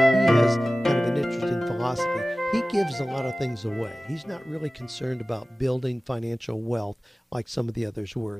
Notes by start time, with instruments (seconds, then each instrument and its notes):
Already playing: kora C3 C4 C5, flute E5
0.28 kora A#2 D5
0.66 kora E5
0.85 kora F3 D5
1.23 kora F5
1.42 kora F3
1.61 kora F4
1.80 kora F4
1.97 kora F3, flute C5
2.18 flute D5
2.36 flute C5
2.55 kora F3 A4
2.73 flute G5
2.92 kora A#4, flute F5
3.06 flute G5
3.10 kora C4 A4, flute F5
3.49 kora C5
3.67 kora C3, flute E5
3.86 kora C4
4.05 kora C4
4.24 kora C3, flute E5
4.81 kora A#2 D5, flute F5
5.18 kora F5
5.37 kora F3 D5
5.75 kora F5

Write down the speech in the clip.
he has kind of an interesting philosophy. He gives a lot of things away. He's not really concerned about building financial wealth like some of the others were.